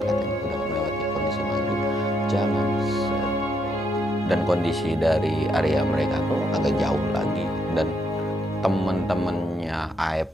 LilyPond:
<<
  \new Staff \with { instrumentName = "Violin section" } { \time 4/4 \key aes \major \tempo 4 = 45 des''2 des''4 aes'4 | aes'1 | }
  \new Staff \with { instrumentName = "Violin section" } { \time 4/4 \key aes \major aes'1 | <ees' aes'>1 | }
  \new Staff \with { instrumentName = "Viola section" } { \time 4/4 \key aes \major <des' f'>1 | <ees c'>1 | }
  \new Staff \with { instrumentName = "Cello section" } { \clef bass \time 4/4 \key aes \major aes,1 | aes,1 | }
>>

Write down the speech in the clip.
katanya. Udah melewati kondisi maghrib jalan set. Dan kondisi dari area mereka tuh agak jauh lagi. Dan temen-temennya AF